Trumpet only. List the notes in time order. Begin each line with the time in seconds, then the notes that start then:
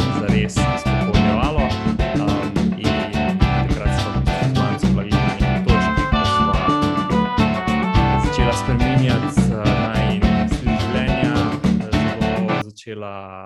5.72 C5
6.13 D5
6.54 D5
7.11 B4
7.40 A4
7.55 F#4
7.83 A4
8.26 B4